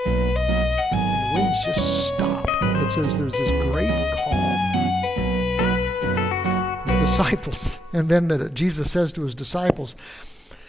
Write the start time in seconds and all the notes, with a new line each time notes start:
Already playing: B4
0.05 B1 B2 F#3 A#3 D#4 F#4
0.36 D#5
0.48 B2 F#3 A#3 D#4 F#4
0.78 F#5
0.91 G#1 D#3 F#3 B3 D#4 G#4 G#5
1.34 D#3 F#3 B3 D#4 G#4 F#5
1.64 D#5
1.76 E1 E3 G3 C#4 E4 B4 C#5
2.18 E3 G3 C#4 E4 B4
2.48 D#5
2.61 G#1 D#3 F#3 C4 D#4 G#4 B4
2.75 C5
3.03 D#3 F#3 C4 D#4 G#4
3.33 B4
3.46 C#2 C#3 E3 B3 C#4 G#4
3.75 D#5
3.89 C#3 E3 B3 C#4 G#4
4.17 F#5
4.30 F#2 B2 E3 B3 C#4 F#4 G#5
4.73 B2 E3 B3 C#4 F#4 F#5
5.03 B4
5.16 B1 B2 F#3 A#3 D#4 F#4
5.58 B2 F#3 A#3 D#4 F#4 B4
6.01 F#1 B2 F#3 A#3 D#4 F#4
6.17 A4
6.31 F#4
6.44 B2 F#3 A#3 D#4 F#4
6.87 B1 B2 F#3 A#3 D#4 F#4 B4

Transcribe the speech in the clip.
And the winds just stop, and it says there's this great calm. And the disciples, and then the, Jesus says to his disciples,